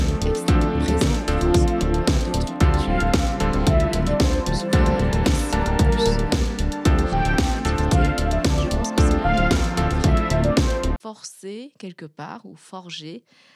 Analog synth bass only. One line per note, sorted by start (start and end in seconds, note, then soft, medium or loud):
0.00 0.15 D2 medium
0.21 0.31 D1 medium
0.48 0.68 D2 loud
0.75 0.85 D1 medium
0.88 0.98 D1 medium
1.01 1.11 D2 medium
1.28 1.38 D1 medium
1.41 1.51 D1 loud
1.54 1.64 D2 medium
1.81 2.01 D1 loud
2.08 2.17 D2 medium
2.34 2.44 D1 loud
2.61 2.80 D2 loud
2.87 2.97 D1 medium
3.01 3.11 D1 medium
3.14 3.24 D2 medium
3.40 3.50 D1 medium
3.54 3.64 D1 loud
3.67 3.87 D2 medium
3.94 4.13 D1 medium
4.20 4.40 D2 medium
4.47 4.56 D1 medium
4.73 4.93 D2 loud
4.99 5.09 D1 medium
5.13 5.23 D1 medium
5.26 5.36 D2 medium
5.52 5.62 D1 medium
5.66 5.76 D1 loud
5.79 5.89 D2 medium
6.06 6.26 D1 loud
6.32 6.42 D2 medium
6.59 6.69 D1 loud
6.85 7.05 D2 loud
7.12 7.22 D1 medium
7.25 7.35 D1 medium
7.38 7.48 D2 medium
7.65 7.75 D1 medium
7.78 7.88 D1 loud
7.92 8.11 D2 medium
8.18 8.38 D1 medium
8.45 8.64 D2 medium
8.71 8.81 D1 medium
8.98 9.18 D2 loud
9.24 9.34 D1 medium
9.38 9.48 D1 medium
9.51 9.61 D2 medium
9.77 9.87 D1 medium
9.91 10.01 D1 loud
10.04 10.14 D2 medium
10.31 10.50 D1 loud
10.57 10.67 D2 medium
10.84 10.94 D1 loud